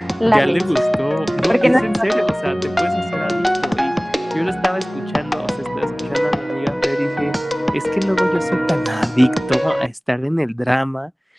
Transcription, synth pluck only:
0.09 F#4
0.26 A#4
0.43 F#4
0.60 F#4
0.77 F#4
1.11 C#5
1.28 F4
1.44 F#4
1.61 F#5
1.78 F4
2.12 F#4
2.29 A#4
2.45 F#4
2.62 F#4
2.79 F#4
3.13 C#5
3.30 F4
3.47 F#4
3.63 F#5
3.80 F4
4.14 F#4
4.31 A#4
4.48 F#5
4.64 F#4
4.81 F#4
5.15 B4
5.32 D#5
5.49 B4
5.66 B5
5.82 A#4
6.16 B4
6.33 F5
6.50 B4
6.67 B4
6.84 B4
7.17 F#5
7.34 A#4
7.51 B4
7.68 B5
7.85 A#4
8.18 B4
8.35 F5
8.52 B4
8.69 B4
8.86 B4
9.20 F#5
9.36 A#4
9.53 B4
9.70 B5

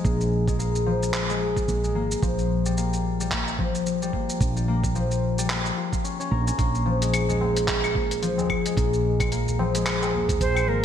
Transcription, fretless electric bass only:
0.05 A#1
1.68 A#1
1.96 G#1
2.22 A#1
4.41 A#1
6.32 A#1
6.59 A#1
8.77 A#1
10.40 A#1
10.68 G#1

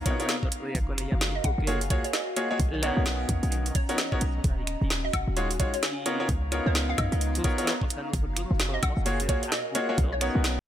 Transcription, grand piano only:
0.06 B3 D#4 F4 A#4 C#5
0.20 B3 D#4 F4 A#4 C#5
1.67 A#3 F4 F#4 G#4 C#5
1.90 A#3 F4 F#4 G#4 C#5
2.37 A#3 F4 F#4 G#4 C#5
2.51 A#3 F4 F#4 G#4 C#5
2.83 B3 D#4 F#4 A#4 C#5
3.89 B3 D#4 F#4 A#4 C#5
4.12 B3 D#4 F#4 A#4 C#5
5.37 G#3 D#4 F4 F#4 C#5
5.60 G#3 D#4 F4 F#4 C#5
6.06 B3 D#4 F4 A#4 C#5
6.20 B3 D#4 F4 A#4 C#5
6.52 B3 D#4 F4 A#4 C#5
7.44 B3 D#4 F4 A#4 C#5
7.58 B3 D#4 F4 A#4 C#5
9.06 A#3 F4 F#4 G#4 C#5
9.29 A#3 F4 F#4 G#4 C#5
9.75 A#3 F4 F#4 G#4 C#5
9.89 A#3 F4 F#4 G#4 C#5
10.21 B3 D#4 F#4 A#4 C#5

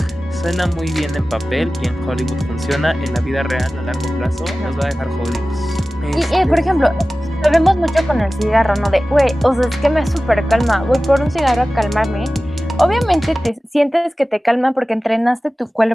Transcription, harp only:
Already playing: B3 G#4 C#5
0.09 C#4
0.22 C#5
0.32 B3
0.44 C#4
0.66 C#4
0.75 C#5
0.87 B3
0.97 C#4
1.19 C#4
1.31 C#5
1.41 B3
1.53 C#4
1.75 C#4
1.85 C#5
1.97 B3
2.06 C#4
2.28 C#4
2.40 C#5
2.50 B3
2.62 C#4
2.84 C#4
2.94 C#5
3.06 B3
3.16 C#4
3.38 C#4
3.50 C#5
3.60 B3
3.72 C#4
3.94 C#4
4.04 C#5
4.16 B3
4.25 C#4
4.47 C#4
4.60 C#5
4.69 C#5
4.82 C#5
5.03 G#4
5.13 C#4
5.25 G#4
5.35 C#4
5.57 C#4
5.69 C#5
5.79 B3
5.91 C#4
6.13 C#4
6.23 C#5
6.35 B3
6.45 C#4
6.67 C#4
6.79 C#5
6.88 B3
7.01 C#4
7.22 C#4
7.32 C#5
7.44 B3
7.54 C#4
7.76 C#4
7.88 C#5
7.98 B3
8.10 C#4
8.32 C#4
8.42 C#5
8.54 B3
8.63 C#4
8.85 C#4
8.98 C#5
9.07 B3
9.19 C#4
9.41 C#4
9.51 C#5
9.63 B3
9.73 C#4
9.95 C#4
10.07 C#5
10.17 B3
10.29 C#4
10.51 C#4
10.61 C#5
10.73 B3
10.82 C#4
11.04 C#4
11.17 C#5
11.26 B3
11.39 C#4
11.60 C#4
11.70 C#5
11.82 D#4
11.92 C#4
12.04 F#4
12.14 C#5
12.26 C#4
12.48 C#4
12.58 C#5
12.70 B3
12.79 C#4
13.01 C#4
13.14 C#5
13.23 B3
13.35 C#4

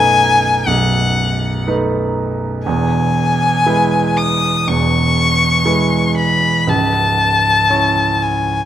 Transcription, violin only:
Already playing: G#5
0.67 F#5
2.65 G#5
4.17 D#6
4.68 C#6
6.18 B5
6.69 A5
8.22 G#5

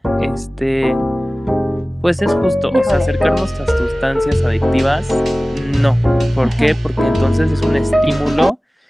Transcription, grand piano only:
0.04 A#3 C#4 F4 G4
0.82 A#3 C4 E4 G4
1.47 G#3 C4 D#4 G4
2.18 C#5
2.25 A#3 C#4 E4 G#4 D5
2.43 C#5
2.75 C5
3.20 G#3 C4 D#4 G4 D#5
3.68 A#4
4.15 A4
4.61 A3 C4 D#4 F#4
5.09 A3 C4 D#4 F#4
6.04 G#3 C4 C#4 F4
6.97 G#3 A#3 D#4 E4
7.62 G#3 A#3 D#4 E4
7.93 D#5
8.39 A3 B3 E4 G4 G5

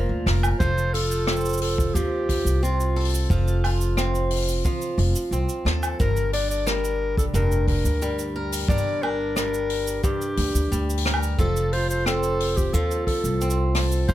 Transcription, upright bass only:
0.09 D2
0.26 F1
0.60 F1
1.95 D#2
2.45 C2
3.30 F1
4.98 F1
5.31 C2
5.65 D#2
6.00 G1
7.34 F1
7.84 D2
8.69 G1
10.37 D2
10.55 D2
10.72 D2
11.38 F1
12.74 D#2
13.24 C2
14.09 F1

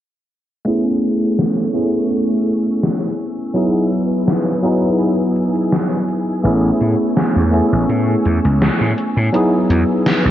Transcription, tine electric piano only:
0.65 A3 B3 C#4 E4 G#4
1.73 A3 B3 C#4 E4 G#4
3.53 F#3 B3 D#4 E4 G#4
4.62 F#3 B3 D#4 E4 G#4
6.43 A3 B3 C#4 E4 G#4
7.51 A3 B3 C#4 E4 G#4
9.32 F#3 B3 D#4 E4 G#4

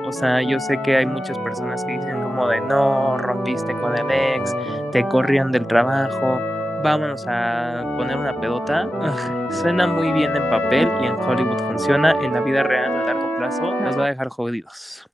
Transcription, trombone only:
Already playing: C#4
0.44 A3
1.00 F#3
1.56 F#3
2.12 G#3
2.69 G#3
3.26 G3
3.53 E3
3.80 D3
4.36 B2
4.65 D3
4.94 G3
5.22 F#3
5.51 E3
5.79 C#3
6.09 F#3
6.37 E3
6.64 E3
7.21 F#3
7.50 E3
7.79 D4
8.08 B3
8.37 A3
8.92 G3
9.21 B3
9.49 E4
9.78 D4
10.06 C#4
10.34 B3
10.62 A3
11.17 F#3
11.45 A3
11.73 D4
12.29 A3
12.85 B3
13.14 C#4
13.42 B3
13.98 G#3

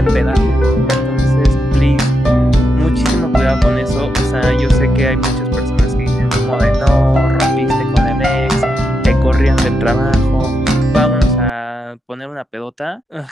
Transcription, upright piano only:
0.06 A4
0.33 G4
0.61 B4
0.89 C5
2.25 D5
3.35 E5
3.62 D5
4.43 B4
4.71 B4
6.53 E5
6.63 D5
6.90 D5
7.16 E5
7.42 G5
7.70 A5
7.97 G5
8.24 F5
8.63 E5
9.07 C5
10.95 D5

